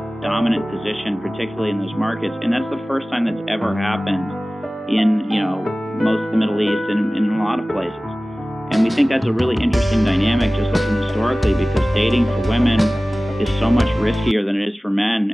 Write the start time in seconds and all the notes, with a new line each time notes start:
Already playing: D2 A2 C5
0.22 D3 D5
0.56 F#3 A4
1.23 A2
1.58 A2
1.92 E3
2.25 C4
2.60 E4
3.28 E3
3.61 G2
3.96 D3
4.30 B3
4.63 D4
4.97 F5
5.31 D3 G5
5.65 A2 A4
5.99 E3 B4
6.33 C#4
6.67 E4 B4
7.34 E3
7.69 D2 A4
8.03 A2
8.37 D3
8.71 F#3 E5, snare
8.89 snare
9.22 mid tom
9.39 A2, mid tom
9.57 floor tom
9.73 G1 G3 B4 D5 G5 D6, kick, crash
9.91 G4
10.07 D4, ride
10.25 G4
10.40 G1 D4, ride
10.58 G4
10.73 D4 B4, snare, ride
10.92 G4
11.09 D4, ride
11.26 G4
11.42 F#1 D4, kick, ride
11.60 G4
11.76 G1 G3 C5, kick, ride
11.94 D4
12.10 G3, ride
12.28 D4
12.44 G1 G3, ride
12.61 D4
12.78 G3 D5, snare, ride
12.95 D4
13.12 G3, ride
13.29 D4
13.45 G1 G3, ride
13.62 D4
13.79 A1 A3 C5 E5 A5 E6, kick, ride
13.96 E4
14.14 A3, ride